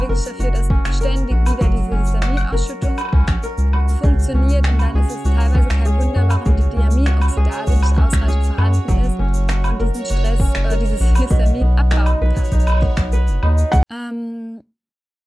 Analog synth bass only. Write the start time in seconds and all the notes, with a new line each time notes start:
0.09 F#1
0.39 F#1
0.85 F#1
1.30 A#1
1.61 F#1
1.91 F#1
2.52 F#1
3.13 C#2
3.28 A#1
3.58 C#2
4.04 C#2
4.34 C#2
4.94 C#2
5.25 C#2
5.70 C#2
6.16 F#2
6.46 C#2
6.76 C#2
7.37 C#2
7.67 C#2
8.13 C#2
8.58 F#2
8.88 F#1
9.19 F#1
9.80 F#1
10.10 F#1
10.55 F#1
11.00 A#1
11.30 B1
11.61 B1
12.21 B1
12.52 B1
12.98 B1
13.28 F#1
13.43 D#2
13.73 C#2